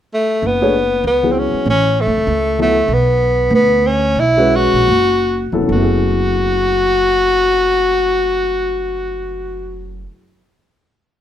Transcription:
0.14 A3
0.42 F#1 B3
0.62 A3 D4 G#4 C#5
1.04 C#2 B3
1.23 F#3 B3 E4 G#4
1.32 C4
1.38 C#4
1.53 muted upright bass stroke
1.66 A1
1.70 C#4
2.01 A3
2.07 G#1
2.17 F1
2.27 C#2
2.59 F#3 A3 B3 E4 A4
2.88 B1
2.93 B3
3.50 D2
3.55 B3
3.87 C#4
4.15 B1
4.20 E4
4.37 G#3 C#4 F#4 B4
4.56 F#4
4.73 A#1
4.88 F#1
5.52 F1 F#3 B3 E4 A4
5.58 F#2
5.62 F#3
5.68 F#1 A3
5.72 B3 F#4
5.77 E4
5.83 G#4

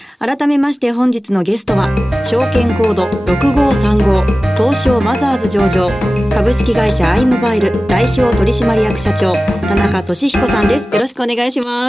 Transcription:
1.68 C2 D#3 D#4 D#5, high bongo, high conga
1.83 G3 G4 C5, high conga
1.97 high bongo, high conga, claves
2.11 G2 D#3 D#4 D#5, high conga
2.26 high bongo, high conga
2.40 D#3 D#4 D#5, high conga, claves
2.55 F2, high bongo, low bongo, high conga
2.69 F3 F4 F5, high conga
2.84 high bongo, high conga, claves
2.98 G#3 G#4 C5, high conga
3.12 high bongo, high conga
3.26 C2 F3 F4 F5, high bongo, high conga
3.41 high bongo, high conga, low conga, claves
3.56 A#1 G#3 G#4 C5, high bongo, high conga
3.70 C2 G#3 G#4 C5, high bongo, low bongo, high conga
3.84 high bongo, high conga, claves
4.00 D#3 D#4 D#5, high bongo, high conga
4.14 G3 G4 C5, high conga
4.28 high bongo, high conga, claves
4.42 G2 D#3 D#4 D#5, high conga
4.56 high bongo, high conga
4.71 D#3 D#4 D#5, high conga, claves
4.86 F2, high bongo, low bongo, high conga
5.00 F3 F4 F5, high conga
5.15 high bongo, claves
5.30 G#3 G#4 C5, high conga
5.44 high bongo, high conga
5.58 C2 F3 F4 F5, high bongo, high conga
5.73 high bongo, high conga, low conga, claves
5.87 A#1 G#3 G#4 C5, high bongo, high conga, low conga
6.01 C2 G#3 G#4 C5, high bongo, low bongo, high conga
6.16 high bongo, high conga, claves
6.31 D#3 D#4 D#5, high bongo
6.46 G3 G4 C5, high conga
6.59 high bongo, high conga, claves
6.73 C2 D#3 D#4 D#5, high conga
6.88 high bongo, high conga
7.03 D#3 D#4 D#5, high conga, claves
7.16 F2, high bongo, low bongo, high conga
7.31 F3 F4 F5, high conga
7.46 high bongo, high conga, claves
7.60 G#3 G#4 C5, high conga
7.74 high bongo, high conga
7.89 C2 F3 F4 F5, high bongo, high conga
8.03 high bongo, high conga, low conga, claves
8.18 A#1 G#3 G#4 C5, high bongo, high conga, low conga
8.32 C2 G#3 G#4 C5, high bongo, low bongo, high conga
8.46 high bongo, claves
8.62 D#3 D#4 D#5, high bongo, high conga
8.76 G3 G4 C5, high conga
8.90 high bongo, high conga, claves
9.05 G2 D#3 D#4 D#5, high conga
9.19 high bongo, high conga
9.34 D#3 D#4 D#5, high conga, claves
9.48 F2, high bongo, low bongo, high conga
9.63 F3 F4 F5, high conga
9.77 F2 F4 G4 G#4, low bongo, high conga, claves
10.34 F2 F4 G4 G#4, low bongo, high conga, claves
10.48 F2 F4 G4 G#4, low bongo, high conga, claves
10.62 F2 F4 G4 G#4, low bongo, high conga, claves
10.92 D#3 D#4 C5 D#5, cowbell, high conga

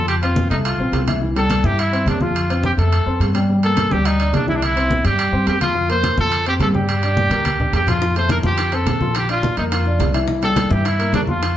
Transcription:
Already playing: F2 F3 F4
0.08 G4, high conga, high timbale
0.22 C4 F4 C5, high conga, high timbale
0.36 high conga, low timbale
0.50 C2 A3 D#4 A4, high conga, high timbale
0.65 F4, high conga, high timbale
0.78 A#1 C4 C5, high conga
0.92 C2, high conga, high timbale, low timbale
1.07 E3 E4, high conga, high timbale
1.21 E3 E4, high conga
1.36 G3 G4 A4, high conga, high timbale
1.50 high conga, high timbale, low timbale
1.63 G2 E3 E4 G4, high conga
1.78 E4, high conga, high timbale
1.92 C4 C5, high conga, high timbale
2.06 F2 D4, high conga, high timbale, low timbale
2.21 F3 F4, high conga
2.35 high conga, high timbale
2.49 C4 C5, high conga, high timbale
2.63 G4, high conga, low timbale
2.78 F2 A3 A4, high conga, high timbale
2.92 high conga, high timbale
3.06 F2 C4 C5, high conga
3.20 G2, high conga, high timbale, low timbale
3.35 G3 G4, high timbale
3.49 G3 G4, high conga
3.63 A#3 A4 A#4, high conga, high timbale
3.77 high conga, high timbale, low timbale
3.91 D2 G3 G4, high conga
4.05 D#4, high conga, high timbale
4.20 D4 D5, high conga, high timbale
4.33 C2 D4, high conga, high timbale, low timbale
4.48 E3 E4, high conga
4.55 D4
4.62 E4, high conga, high timbale
4.76 C4 C5, high conga, high timbale
4.91 high conga, low timbale
5.04 G2 G3 G4, high conga, high timbale
5.19 high conga, high timbale
5.32 G2 C4 C5, high conga
5.47 F2 G4, high conga, high timbale, low timbale
5.61 F3 F4, high conga, high timbale
5.75 F3 F4, high conga
5.89 A#3 A#4 C5, high conga, high timbale
6.04 high conga, high timbale, low timbale
6.17 F2 F3 F4 A4, high conga
6.32 high conga, high timbale
6.46 C4 G4 C5, high conga, high timbale
6.59 G2 A4, high conga, high timbale, low timbale
6.74 G3 G4, high conga
6.89 high conga, high timbale
7.03 D4 D5, high conga, high timbale
7.17 high conga, low timbale
7.30 D2 A#3 A#4, high conga, high timbale
7.45 high conga, high timbale
7.60 D4 D5, low conga
7.73 F2 G4, high timbale, low timbale
7.87 F3 F4, low conga, high timbale
8.01 F3 F4, high bongo, high conga
8.15 A3 A4 C5, high bongo, high conga, high timbale
8.29 A#4, high bongo, high conga, high timbale, low timbale
8.43 F2 F3 F4 G4, high bongo, high conga
8.58 high bongo, high conga, high timbale
8.72 C4 A4 C5, high bongo, high conga, high timbale
8.86 A#1, high bongo, low bongo, high conga, high timbale, low timbale
9.01 F3 F4, high conga
9.15 G4, high bongo, high conga, high timbale
9.29 D4 F4 D5, high bongo, high conga, high timbale
9.43 high bongo, high conga, low timbale
9.57 F2 A#3 D#4 A#4, high bongo, high conga, high timbale
9.72 F4, high bongo, high conga, high timbale
9.85 D4 D5, high bongo, high conga
9.99 C2, high bongo, low bongo, high conga, high timbale, low timbale
10.14 E3 E4, high timbale
10.28 E3 E4, high bongo, high conga
10.42 G3 G4 A4, high bongo, high conga, high timbale
10.56 high bongo, high conga, high timbale, low timbale
10.70 G2 E3 E4 G4, high bongo, high conga
10.85 E4, high bongo, high conga, high timbale
10.99 A#3 A#4, high bongo, high conga, high timbale
11.13 F2 D4, high bongo, low bongo, high conga, high timbale, low timbale
11.27 F3 F4, high conga
11.42 high bongo, high conga, high timbale

